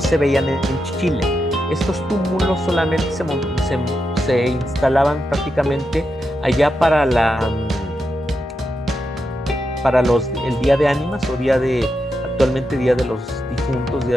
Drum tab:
HH |x-x-x-x-x-x-x-xx|x-x-x-x-x-x-x-x-|x-x-x-x-x-x-x-x-|x-x-x-x-x-x-x-x-|
SD |----o-------o---|----o-------o---|----o--o----o---|----o-------o---|
T1 |----------------|----------------|----------------|----------------|
T2 |----------------|----------------|----------------|----------------|
FT |--o----o------oo|--o----o-------o|------o---o---o-|--o---o---o---o-|
BD |o---o---o---o---|o---o---o---o---|o---o---o---o---|o---o---o---o---|

HH |x-x-x-x-x-x-x-x-|x-x-x-x-x-x-----|
SD |----o--o----o---|----o-------o---|
T1 |----------------|-------------o--|
T2 |----------------|--------------o-|
FT |------o---o---o-|------o---o----o|
BD |o---o---o---o---|o---o---o---o---|